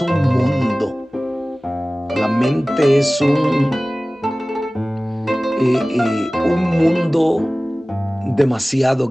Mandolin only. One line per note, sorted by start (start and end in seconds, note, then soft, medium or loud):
0.08 0.14 C5 medium
0.16 0.23 C5 soft
0.24 0.29 C5 medium
0.31 0.38 C5 soft
0.39 0.45 C5 soft
0.46 0.51 C5 soft
0.52 0.59 C5 soft
0.62 0.68 C5 medium
0.70 0.76 C5 medium
2.10 2.15 D5 medium
2.16 2.41 C5 medium
2.43 2.50 D5 medium
2.67 2.80 E5 medium
2.82 3.17 D5 medium
3.21 3.26 C5 medium
3.28 3.34 C5 medium
3.35 3.42 C5 medium
3.44 3.50 C5 medium
3.52 3.58 C5 medium
3.59 3.65 C5 soft
3.72 4.20 B4 medium
4.24 4.30 A4 medium
4.31 4.38 A4 soft
4.40 4.47 A4 soft
4.49 4.54 A4 soft
4.55 4.61 A4 medium
4.62 4.69 A4 soft
5.27 5.33 C5 medium
5.34 5.42 C5 soft
5.43 5.51 C5 medium
5.52 5.58 C5 soft
5.60 5.65 C5 medium
5.66 5.73 C5 medium
5.75 5.80 E5 medium
5.80 6.00 D5 medium
5.99 6.05 F5 medium
6.05 6.29 E5 medium
6.33 6.39 C5 medium
6.40 6.47 C5 soft
6.50 6.55 C5 medium
6.56 6.63 C5 soft
6.65 6.71 C5 soft
6.72 6.78 C5 soft
6.79 6.85 C5 soft
6.87 6.94 C5 soft
6.95 7.02 C5 medium